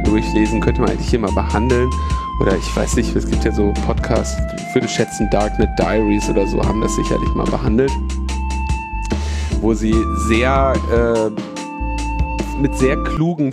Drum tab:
HH |x-x-x-xxxxx-o-x-|x-x-x-x-x-x-x-x-|x-x-x-xxxxx-o-x-|x-x-x-x-x-x-x-x-|
SD |----o-------o---|--o-o--o----o---|----o-------o---|--o-o--o----o---|
BD |o--o-o----o---o-|o--o-o-----o----|o--o-o----o---o-|o--o-o-----o----|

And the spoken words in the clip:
durchlesen, könnte man eigentlich hier mal behandeln. Oder ich weiß nicht, es gibt ja so Podcasts, ich würde schätzen, Darknet Diaries oder so haben das sicherlich mal behandelt, wo sie sehr äh, mit sehr klugen